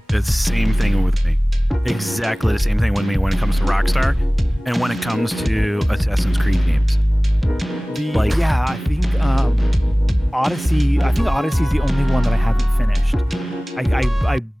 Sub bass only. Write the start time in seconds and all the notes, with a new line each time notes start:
0.29 D#1
2.60 D#1
3.15 D#1
5.46 G#1
6.00 G#1
8.32 G#1
8.86 G#1
10.65 B1
11.17 D#1
11.71 D#1
14.03 D#1